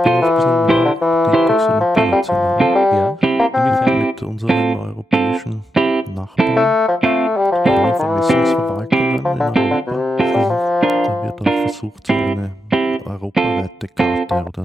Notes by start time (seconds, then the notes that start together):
Already playing: F3
0.06 F4 A4 C5
0.22 E3
0.69 E4 G4 C5
0.85 D3
1.01 E3
1.33 E4 G4 C5
1.49 A3
1.80 F3
1.96 A3 C4 F4 A4
2.12 G3
2.29 F3
2.60 C4 F4 A4
2.75 G3
3.23 C4 E4 G4
3.40 A#3
3.54 C4
3.87 C4 E4 G4
4.49 C4 F4 A4
5.13 C4 F4 A4
5.76 C4 E4 G4
6.39 C4 E4 A4
6.57 A3
6.89 F3
7.03 A3 C4 F4 A4
7.37 G3
7.52 F3
7.66 G3 C4 F4 A4
7.84 F3
7.99 E3
8.29 C4 E4 G4
8.92 C4 E4 G4
9.25 F3
9.40 D3
9.56 C3 C4 F4 A4
9.71 D3
9.87 C3
10.19 C4 F4 A4
10.34 G3
10.50 F3
10.83 D4 F4 A#4
11.46 D4 F4 A#4
12.09 C4 E4 G4
12.72 C4 E4 G4
13.37 C4 F4 A4
13.99 C4 F4 A4
14.31 F3